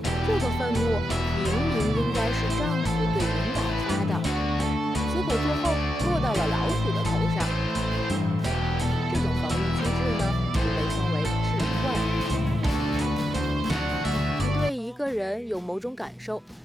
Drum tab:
HH |xxxxxx|xxxxxx|xxxxxx|xxxxxx|
SD |------|------|------|------|
BD |------|------|------|------|

HH |xxxxxx|xxxxxx|xxxxxx|
SD |------|---o--|---o--|
BD |------|o-----|o-----|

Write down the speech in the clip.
这个愤怒明明应该是丈夫对领导发的，结果最后落到了老鼠的头上。这种防御机制呢，就被称为置换。你对一个人有某种感受，